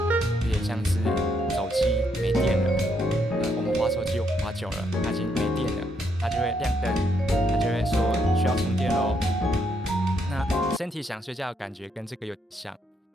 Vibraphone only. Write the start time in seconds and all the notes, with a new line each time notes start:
1.39 F5
1.53 D#5
1.71 C5
1.84 C#5
2.04 F4
2.17 A#4
2.36 C#5
2.49 C5
2.68 C#5
2.82 D#5
3.01 C#5
3.65 C5
3.78 C#5
4.29 D#5
6.22 F5
6.34 F#5
6.87 G#5
7.19 C#5
7.32 F5
7.62 D#5
7.83 F5
8.26 F#5
8.79 F5
8.91 G#5
9.23 F#5
9.45 G#5
9.88 A#5
10.40 G#5
10.53 C6